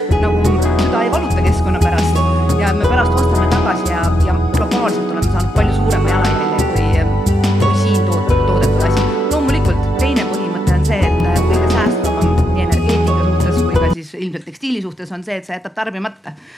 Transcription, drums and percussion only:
0.11 kick loud
0.11 shaker soft
0.45 low conga medium
0.45 shaker medium
0.62 shaker soft
0.79 snare medium
0.79 shaker soft
1.13 kick medium
1.13 shaker medium
1.31 shaker soft
1.47 kick loud
1.47 low conga medium
1.47 shaker soft
1.81 kick loud
1.81 shaker medium
1.98 snare medium
1.98 shaker soft
2.15 shaker soft
2.49 low conga medium
2.49 shaker medium
2.67 shaker soft
2.83 kick loud
2.83 shaker soft
3.18 shaker medium
3.35 shaker soft
3.52 snare medium
3.52 low conga medium
3.52 shaker soft
3.86 kick medium
3.86 shaker medium
4.03 shaker soft
4.20 kick loud
4.20 shaker soft
4.54 kick loud
4.54 low conga medium
4.54 shaker medium
4.71 snare medium
4.71 shaker soft
4.88 shaker soft
5.22 kick medium
5.22 shaker medium
5.40 shaker soft
5.56 kick loud
5.56 low conga medium
5.56 shaker soft
5.91 shaker medium
6.08 shaker soft
6.25 snare medium
6.25 shaker soft
6.58 kick medium
6.58 low conga medium
6.58 shaker medium
6.76 shaker soft
6.92 kick loud
6.92 shaker soft
7.26 kick loud
7.26 shaker medium
7.44 snare medium
7.44 shaker soft
7.60 low conga medium
7.60 shaker soft
7.95 shaker medium
8.12 shaker soft
8.29 kick loud
8.29 shaker soft
8.63 low conga medium
8.63 shaker medium
8.80 shaker soft
8.97 snare medium
8.97 shaker soft
9.31 kick medium
9.31 shaker medium
9.48 shaker soft
9.65 kick loud
9.65 low conga medium
9.65 shaker soft
9.99 kick loud
9.99 shaker medium
10.16 snare medium
10.16 shaker soft
10.33 shaker soft
10.67 kick medium
10.67 low conga medium
10.67 shaker medium
10.85 shaker soft
11.02 kick loud
11.02 shaker soft
11.20 low conga medium
11.36 low conga medium
11.36 shaker medium
11.53 high bongo medium
11.53 shaker soft
11.70 snare medium
11.70 shaker soft
11.86 high conga medium
12.04 kick medium
12.04 high bongo medium
12.04 shaker medium
12.21 low conga medium
12.21 shaker soft
12.38 kick loud
12.38 low conga medium
12.38 shaker soft
12.72 kick loud
12.72 high conga medium
12.72 shaker medium
12.89 snare medium
12.89 shaker soft
13.07 shaker soft
13.40 high bongo soft
13.40 low conga medium
13.40 shaker medium
13.57 high conga medium
13.57 shaker soft
13.74 kick loud
13.74 shaker soft
13.90 low conga medium

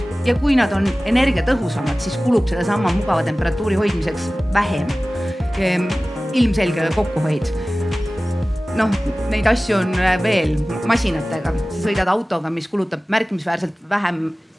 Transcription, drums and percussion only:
0.11 open hi-hat medium
0.24 closed hi-hat medium
0.36 kick loud
0.49 closed hi-hat medium
0.61 open hi-hat medium
0.74 closed hi-hat medium
0.86 kick loud
0.86 clap medium
0.86 clap loud
1.00 closed hi-hat medium
1.12 open hi-hat medium
1.25 closed hi-hat medium
1.37 kick loud
1.50 closed hi-hat medium
1.62 open hi-hat medium
1.75 closed hi-hat medium
1.87 kick loud
1.87 clap medium
1.87 clap loud
2.01 closed hi-hat medium
2.13 open hi-hat medium
2.26 closed hi-hat medium
2.37 kick loud
2.51 closed hi-hat medium
2.63 open hi-hat medium
2.76 closed hi-hat medium
2.88 kick loud
2.88 clap medium
2.88 clap loud
3.01 closed hi-hat medium
3.13 open hi-hat medium
3.26 closed hi-hat medium
3.38 kick loud
3.52 closed hi-hat medium
3.64 open hi-hat medium
3.77 closed hi-hat medium
3.89 kick loud
3.89 clap medium
3.89 clap loud
4.02 closed hi-hat medium
4.14 open hi-hat medium
4.28 closed hi-hat medium
4.39 kick loud
4.53 closed hi-hat medium
4.64 open hi-hat medium
4.78 closed hi-hat medium
4.90 kick loud
4.90 clap loud
5.03 closed hi-hat medium
5.15 open hi-hat medium
5.28 closed hi-hat medium
5.40 kick loud
5.53 clap medium
5.53 closed hi-hat medium
5.65 open hi-hat medium
5.79 closed hi-hat medium
5.90 kick loud
5.90 clap medium
5.90 clap loud
6.04 closed hi-hat medium
6.16 open hi-hat medium
6.29 closed hi-hat medium
6.41 kick loud
6.54 closed hi-hat medium
6.66 open hi-hat medium
6.79 closed hi-hat medium
6.91 kick loud
6.91 clap medium
6.91 clap loud
7.05 closed hi-hat medium
7.17 open hi-hat medium
7.30 closed hi-hat medium
7.42 kick loud
7.55 closed hi-hat medium
7.67 open hi-hat medium
7.80 closed hi-hat medium
7.92 kick loud
7.92 clap medium
7.92 clap loud
8.06 closed hi-hat medium
8.18 open hi-hat medium
8.31 closed hi-hat medium
8.42 kick loud
8.56 closed hi-hat medium
8.68 open hi-hat medium
8.81 closed hi-hat medium
8.93 kick loud
8.93 clap loud
9.06 closed hi-hat medium
9.18 open hi-hat medium
9.31 closed hi-hat medium
9.43 kick loud
9.43 shaker medium
9.57 closed hi-hat medium
9.57 shaker medium
9.69 open hi-hat medium
9.69 shaker medium
9.82 closed hi-hat medium
9.82 shaker medium
9.93 kick loud
9.93 clap loud
9.93 clap medium
9.93 shaker medium
10.07 closed hi-hat medium
10.07 shaker medium
10.19 open hi-hat medium
10.19 shaker medium
10.32 closed hi-hat medium
10.32 shaker medium
10.44 kick loud
10.44 shaker medium
10.57 closed hi-hat medium
10.57 shaker medium
10.69 open hi-hat medium
10.69 shaker medium
10.83 closed hi-hat medium
10.83 shaker medium
10.95 kick loud
10.95 clap loud
10.95 shaker medium
11.08 closed hi-hat medium
11.08 shaker medium
11.20 open hi-hat medium
11.20 shaker medium
11.33 closed hi-hat medium
11.33 shaker medium
11.45 kick loud
11.45 shaker medium
11.58 closed hi-hat medium
11.58 shaker medium
11.70 open hi-hat medium
11.70 shaker medium
11.83 closed hi-hat medium
11.83 shaker medium
11.95 kick loud
11.95 clap medium
11.95 clap loud
11.95 shaker medium

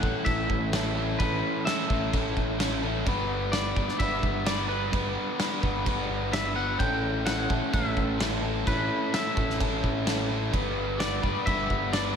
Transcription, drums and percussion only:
0.03 kick medium
0.26 kick loud
0.26 crash medium
0.50 kick medium
0.73 snare loud
0.73 crash medium
1.20 kick loud
1.20 crash medium
1.67 snare loud
1.67 crash medium
1.90 kick medium
2.13 kick loud
2.13 crash medium
2.37 kick medium
2.60 snare loud
2.60 crash medium
3.06 kick loud
3.06 crash medium
3.53 snare loud
3.53 crash medium
3.76 kick medium
3.88 snare soft
4.00 kick loud
4.00 crash medium
4.23 kick medium
4.47 snare loud
4.47 crash medium
4.93 kick loud
4.93 crash medium
5.40 snare loud
5.40 crash medium
5.63 kick medium
5.86 kick loud
5.86 crash medium
6.33 snare loud
6.33 crash medium
6.80 kick loud
6.80 crash medium
7.27 snare loud
7.27 crash medium
7.50 kick medium
7.74 kick loud
7.74 crash medium
7.97 kick medium
8.21 snare loud
8.21 crash medium
8.67 kick loud
8.67 crash medium
9.14 snare loud
9.14 crash medium
9.37 kick medium
9.50 snare soft
9.60 kick loud
9.60 crash medium
9.84 kick medium
10.07 snare loud
10.07 crash medium
10.54 kick medium
10.54 crash medium
11.00 snare loud
11.00 crash medium
11.23 kick medium
11.47 kick loud
11.47 crash medium
11.70 kick medium
11.93 snare loud
11.93 crash medium

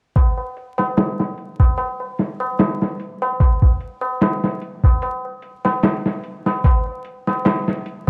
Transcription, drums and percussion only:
0.16 kick medium
0.16 closed hi-hat medium
0.16 tabla na soft
0.37 tabla na soft
0.57 closed hi-hat medium
0.78 snare soft
0.78 tabla na medium
0.97 snare loud
0.97 closed hi-hat medium
0.97 tabla na medium
1.19 snare soft
1.19 tabla na soft
1.38 closed hi-hat medium
1.60 kick medium
1.60 tabla na medium
1.78 closed hi-hat medium
1.78 tabla na medium
2.00 tabla na soft
2.19 snare soft
2.19 closed hi-hat medium
2.40 tabla na medium
2.59 snare loud
2.59 closed hi-hat medium
2.59 tabla na medium
2.81 snare soft
2.81 tabla na soft
3.00 closed hi-hat medium
3.22 tabla na medium
3.40 kick loud
3.40 closed hi-hat medium
3.40 tabla na medium
3.62 kick medium
3.62 tabla na soft
3.81 closed hi-hat medium
4.01 tabla na medium
4.21 snare loud
4.21 closed hi-hat medium
4.21 tabla na medium
4.44 snare soft
4.44 tabla na soft
4.61 closed hi-hat medium
4.84 kick medium
4.84 tabla na medium
5.02 closed hi-hat medium
5.02 tabla na medium
5.25 tabla na soft
5.42 closed hi-hat medium
5.65 snare soft
5.65 tabla na medium
5.83 snare loud
5.83 closed hi-hat medium
5.83 tabla na medium
6.06 snare soft
6.06 tabla na soft
6.24 closed hi-hat medium
6.46 snare soft
6.46 tabla na medium
6.64 kick loud
6.64 closed hi-hat medium
6.64 tabla na medium
6.86 tabla na soft
7.05 closed hi-hat medium
7.27 snare soft
7.27 tabla na medium
7.45 snare loud
7.45 closed hi-hat medium
7.45 tabla na medium
7.67 snare soft
7.67 tabla na soft
7.86 closed hi-hat medium

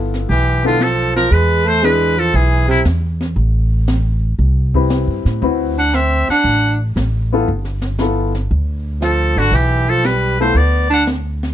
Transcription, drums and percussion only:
0.14 snare soft
0.29 brush sweep soft
0.80 snare medium
0.80 hi-hat pedal medium
1.16 snare soft
1.32 brush sweep soft
1.83 snare medium
1.83 hi-hat pedal medium
2.35 brush sweep soft
2.85 snare medium
2.85 hi-hat pedal medium
3.21 snare soft
3.36 brush sweep soft
3.87 snare medium
3.87 hi-hat pedal medium
4.39 brush sweep soft
4.74 kick medium
4.90 snare medium
4.90 hi-hat pedal medium
5.26 snare soft
5.42 brush sweep soft
5.93 snare medium
5.93 hi-hat pedal soft
6.29 snare soft
6.45 brush sweep soft
6.96 snare medium
6.96 hi-hat pedal soft
7.48 brush sweep soft
7.65 snare soft
7.82 snare soft
7.98 snare medium
7.98 hi-hat pedal medium
8.35 snare soft
8.51 brush sweep soft
9.02 snare medium
9.02 hi-hat pedal medium
9.38 snare soft
9.53 brush sweep soft
10.04 snare medium
10.04 hi-hat pedal medium
10.56 brush sweep soft
11.07 snare medium
11.07 hi-hat pedal medium
11.43 snare soft

